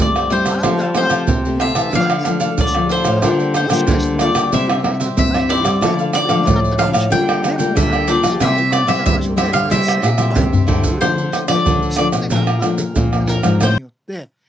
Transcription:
Already playing: C4 E4 G4 C5 E5
0.00 G2 A3 D5
0.15 G4 C5 E5, pandeiro, tamborim, maracas
0.30 G3 C4 E4 G4 C5 E5, pandeiro
0.46 G4 C5 E5, pandeiro, tamborim, maracas
0.63 F3 A3 C4 G4 C5 F5 A5, pandeiro, tamborim, maracas, surdo
0.80 C5 F5 A5, pandeiro, maracas
0.95 A3 C4 G4 C5, muted cavaquinho stroke, pandeiro, tamborim, maracas
1.10 F3 C5 F5 A5, pandeiro, tamborim, maracas
1.27 C3, pandeiro, maracas, surdo
1.45 A3 C4 G4, pandeiro, maracas
1.59 G4 C5 E5 F5 A5, pandeiro, tamborim
1.75 E3 C5 F5 A5, pandeiro, tamborim, maracas
1.93 D3 F3 A3 D4 A4 D5 F5, pandeiro, maracas, surdo
2.10 A4 D5 F5, pandeiro, tamborim, maracas
2.25 F3 A3 D4, muted cavaquinho stroke, pandeiro, tamborim, maracas
2.40 A4 D5 F5, pandeiro, maracas
2.58 A2 D3 D5, pandeiro, maracas, surdo
2.74 F3 A3 D4 A4 D5 F5, pandeiro, tamborim, maracas
2.89 D4 A4 C5 D5 F5, pandeiro
3.05 A2 A4 D5 F5, pandeiro, tamborim, maracas
3.22 D3 G3 A#3 F4 A#4 D5 G5, pandeiro, tamborim, maracas, surdo
3.39 A#4 D5 G5, pandeiro, maracas
3.54 C5, muted cavaquinho stroke, pandeiro, tamborim, maracas
3.70 D3 G3 A#3 F4 A#4 D5 G5, pandeiro, tamborim, maracas
3.87 D3, pandeiro, maracas, surdo
4.04 pandeiro, maracas
4.19 G3 A#3 F4 A#4 D5 G5, pandeiro, tamborim, maracas
4.35 D3 A#4 D5 G5, pandeiro, tamborim, maracas
4.52 C3 G3 C4 E4 G4 C5 E5, pandeiro, maracas, surdo
4.69 G4 C5 E5, pandeiro, tamborim, maracas
4.84 G3 C4 E4, muted cavaquinho stroke, pandeiro, tamborim
5.00 G4 C5 E5, pandeiro, maracas
5.17 G2 C4 E5, pandeiro, maracas, surdo
5.34 G3 C4 E4 G4 C5 E5, pandeiro, tamborim, maracas
5.49 E4 G4 C5 D5 E5, pandeiro
5.64 G3 G4 C5 E5, pandeiro, tamborim, maracas
5.81 D3 F3 A3 E4 A4 D5 F5, pandeiro, tamborim, maracas, surdo
5.99 A4 D5 F5, pandeiro, maracas
6.13 D5, muted cavaquinho stroke, pandeiro, tamborim, maracas
6.29 D3 F3 A3 A4 D5 F5, pandeiro, tamborim, maracas
6.46 A2, pandeiro, maracas, surdo
6.64 pandeiro, maracas
6.78 F3 A3 E4 A4 D5 F5, pandeiro, tamborim, maracas
6.93 A2 A4 D5 F5, pandeiro, tamborim, maracas
7.10 D3 G3 A#3 D4 F4 A#4 D5 G5, pandeiro, maracas, surdo
7.28 A#4 D5 G5, pandeiro, tamborim, maracas
7.43 muted cavaquinho stroke, pandeiro, tamborim, maracas
7.58 G3 A#3 F4 A#4 D5 G5, pandeiro, maracas
7.75 D3 E5, pandeiro, maracas, surdo
7.93 A#4 D5 G5, pandeiro, tamborim, maracas
8.07 G3 A#3 D4 F4 A#4 D5 G5, pandeiro, maracas
8.23 F3 A#4 D5 G5, pandeiro, tamborim, maracas
8.40 C3 G3 C4 E4 G4 C5 E5, pandeiro, tamborim, maracas, surdo
8.57 G4 C5 E5, pandeiro, maracas
8.72 D5, muted cavaquinho stroke, pandeiro, tamborim, maracas
8.87 C3 G3 C4 E4 G4 C5 E5, pandeiro, tamborim, maracas
9.05 G2 G3 E5, pandeiro, maracas, surdo
9.22 pandeiro, maracas
9.36 G3 C4 E4 G4 C5 E5, pandeiro, tamborim, maracas
9.52 G3 G4 C5 E5 F5, pandeiro, tamborim, maracas
9.70 C3 G3 C4 E4 G4 C5 E5, pandeiro, maracas, surdo
9.87 G4 C5 E5, pandeiro, tamborim, maracas
10.02 A#2, muted cavaquinho stroke, pandeiro, tamborim, maracas
10.17 G3 C4 E4 G4 C5 E5, pandeiro, tamborim, maracas
10.35 G2 C3, pandeiro, maracas, surdo
10.52 G4 C5 E5, surdo, pandeiro, maracas
10.67 D3 G3 C4 E4 G4 C5 E5, pandeiro, surdo
10.83 G4 C5 E5, pandeiro, maracas, surdo
11.01 D3 F3 A3 D4 C5, pandeiro, tamborim, maracas, surdo
11.18 pandeiro, maracas
11.33 pandeiro, tamborim, maracas
11.48 D3 F3 A3 D4 D5, pandeiro, tamborim, maracas
11.66 A2 D3, pandeiro, maracas, surdo
11.82 pandeiro, maracas
11.96 F3 A3 D4 D5, pandeiro, tamborim, maracas
12.12 B2, pandeiro, tamborim, maracas
12.30 A#2 F3 A3 D4 A#4, pandeiro, maracas, surdo
12.47 pandeiro, tamborim, maracas
12.62 F3 A3 D4, pandeiro, tamborim, maracas
12.78 pandeiro, maracas
12.96 F2 A#2 F3 D4, pandeiro, maracas, surdo
13.13 pandeiro, tamborim, maracas
13.27 A#4, pandeiro
13.43 G#2 F3 C4 D4, pandeiro, tamborim, maracas
13.61 A2 C5, pandeiro, tamborim, maracas, surdo

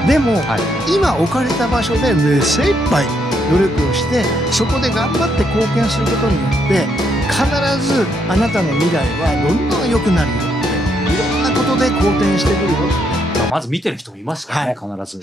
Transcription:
Already playing: E3 G#3 C#4 E4
0.01 G5
0.10 A1 A2 E3 A3 C#4, kick, closed hi-hat
0.14 E4 G5
0.22 E5
0.34 E3 A3 C#4 E4 G5, closed hi-hat
0.56 A1 A2 E3 A3 C#4 E4 C#5, snare, closed hi-hat, tambourine
0.78 A1 A2 E3 A3, closed hi-hat
0.83 C#4 E4
0.91 A3 C#4 E4
1.02 A1 A2 E3 A3, kick, closed hi-hat
1.14 A3 C#4 E4
1.24 A1 E3 A3 C#4 E4, closed hi-hat
1.37 A3 C#4 E4
1.47 A1 A2 E3 A3 C#4 E4 B4, snare, closed hi-hat, tambourine
1.70 A1 A2 E3 A3 C#4 E4 E5, kick, closed hi-hat
1.93 D2 D3 A3 D4 F#4 A5, kick, closed hi-hat
2.16 D2 D3 A3 D4 F#4, closed hi-hat
2.39 D2 D3 A3 D4 F#4 E5, snare, closed hi-hat, tambourine
2.61 D2 D3 A3 D4 F#4 D5, kick, closed hi-hat
2.73 A3 D4 F#4
2.85 D2 D3 A3 D4 B4, kick, closed hi-hat
2.96 A3 D4 F#4
3.06 B2 D3 A3 D4 F#4 B4, closed hi-hat
3.19 A3 D4 F#4
3.29 D2 D3 A3 D4 F#4 A4, snare, closed hi-hat, tambourine
3.52 D2 D3 A3 D4, kick, closed hi-hat
3.56 F#4
3.77 E1 E2 B2 E3 G#3 B3 G#4 B5, kick, closed hi-hat
4.01 E3 G#3 B3 G#4, closed hi-hat
4.23 E1 E2 B2 E3 G#3 B3 G#4, snare, closed hi-hat, tambourine
4.46 E1 E2 B2 E3 G#3, closed hi-hat
4.50 B3 G#4
4.58 E3 G#3 B3 G#4
4.69 E1 E2 B2 E3 E5, kick, closed hi-hat
4.80 E3 G#3 B3 G#4
4.91 E1 E3 G#3 B3 D5, closed hi-hat
4.96 G#4
5.03 E3 G#3 B3 G#4
5.14 E1 E2 B2 E3 G#3 B3 G#4 E5, snare, closed hi-hat, tambourine
5.37 C#2 C#3 E3 G#3, kick, closed hi-hat
5.41 C#4 E4 E5
5.61 C#2 C#3 E3 G#3 C#4 E4, closed hi-hat
5.83 C#2 E3 G#3 C#4, closed hi-hat
5.88 E4
6.06 C#2 C#3 E3 G#3 C#4 E4, snare, closed hi-hat, tambourine
6.29 C#2 C#3 E3 G#3 C#4 E4, kick, closed hi-hat
6.41 G#3 C#4 E4
6.52 C#2 C#3 G#3 C#4 D6, kick, closed hi-hat
6.63 G#3 C#4 E4 C#6
6.73 B2 E3 G#3 B5, closed hi-hat
6.77 C#4 E4
6.85 G#3 C#4 E4
6.89 C#6
6.96 C#2 C#3 E3 G#3 C#4 E4, snare, closed hi-hat, tambourine
7.00 B5
7.12 A#5
7.20 G#1 C#3 E3 G#3 C#4 E4 A5, kick, closed hi-hat
7.44 A1 A2 E3 A3 C#4 E4 A5, kick, closed hi-hat
7.66 E3 A3 C#4 E4, closed hi-hat
7.89 A1 A2 E3 A3 C#4 E4, snare, closed hi-hat, tambourine
8.11 A1 A2 E3 A3 C#4 E4, closed hi-hat
8.22 A3 C#4 E4
8.35 A1 A2 E3 A3 E5, kick, closed hi-hat
8.47 A3 C#4 E4 C#6
8.57 A1 E3 A3 C#4 E4 B5, closed hi-hat
8.69 A3 C#4 E4 C#6
8.79 A1 A2 E3 A3 C#4 E4 B5, snare, closed hi-hat, tambourine
8.94 A5
9.02 A1 A2 E3 A3 C#4 E4, kick, closed hi-hat
9.07 A5
9.24 D2 D3 A3 D4 F#4 F#5, kick, closed hi-hat
9.47 D2 D3 A3 D4 F#4, closed hi-hat
9.69 D2 D3 A3 D4 F#4, snare, closed hi-hat, tambourine
9.94 D2 D3 A3 D4 F#4 B5, kick, closed hi-hat
10.05 A3 D4 F#4 E5
10.17 D2 D3 A3 D4 B5, kick, closed hi-hat
10.29 A3 D4 F#4 B5
10.38 B2 D3 A3 E5, closed hi-hat
10.43 D4 F#4
10.51 D4 F#4 B5
10.55 A3
10.61 D2 D3 A3 D4 A5, snare, closed hi-hat, tambourine
10.65 F#4
10.84 F#2 D3 A3 D4 F#4, kick, closed hi-hat
11.07 D2 D3 A3 D4 F#4 F#5, kick, crash
11.22 snare
11.29 D2 F#4 E5, closed hi-hat
11.33 A3 D4
11.52 A1 D3 A3 D4 F#4, closed hi-hat, tambourine
11.56 snare
11.76 D2 A3 D4 F#4, closed hi-hat
12.00 D2 D5, kick, closed hi-hat
12.23 C#5, closed hi-hat
12.45 D2 D3 A3 D4 F#4 C#5, kick, snare, closed hi-hat, tambourine
12.66 D2 A3 D4 F#4 B4, closed hi-hat
12.89 E1 E3 G#3 B3 E4, kick, closed hi-hat
13.11 E2 G#3 B3 E4 E5, closed hi-hat
13.33 E1 E3 G#3 B3 E4, snare, closed hi-hat, tambourine
13.37 G#5

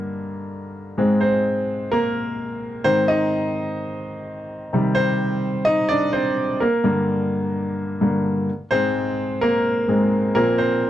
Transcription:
Already playing: G2 D3 A#3 A#4
0.98 G#2 G#3 C4
1.21 C4 C5
1.92 A#3 A#4
2.84 G#2 D#3 C4 C5
3.08 D#4 D#5
4.73 C3 D#3 G3
4.95 C4 C5
5.65 D#4 D#5
5.89 D4 D5
6.13 C4 C5
6.60 A#3 A#4
6.84 G2 D3 A#3
8.01 G2 D3 A#3
8.71 G#2 G#3 C4 C5
9.41 A#3 A#4
9.88 G#2 G#3 C4
10.35 A#2 F3 A#3 C4 A#4
10.58 C4 C5

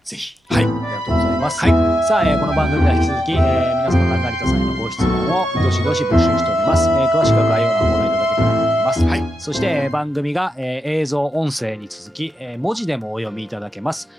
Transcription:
0.51 A1 A2 E3 B3 C4 A4 B4 B5
0.82 D5
1.08 E1 E2 E3 B3 C4 A4 E5
1.39 C5
1.63 E2 E3 G#3 B3 G#4 E5 G#5
2.21 B1 B2 E3 G#3 B3 G#4
2.48 D2 G5
2.56 C#2
2.62 D2
2.69 D#2
2.76 E2 E3 A3 C4 G4 G5
3.08 D5
3.32 E2 E3 A3 C4 G4 E5
3.87 F2 F3 A3 C4 G4 C6
3.91 G5
4.43 C2 C3 F3 A3 C4 G4
4.99 B1 B2 D#3 A3 B3 F#4 A4 C#6
5.28 C#5
5.55 F#1 F#2 D#3 A3 B3 F#4 D#5
5.84 B4
6.11 E2 E3 A3 C4 A4 E5 C6
6.67 E2 E3 B3 D4 G#4 B5
7.23 A1 A2 E3 A3 C4 A4 C6
7.80 E1 E2 E3 A3 C4 A4
8.37 A1 A2 E3 A3 C4 A4
8.96 E2 E3 B3 D4 G#4 G#5
9.54 A1 C4 E4 A4 C5 C6

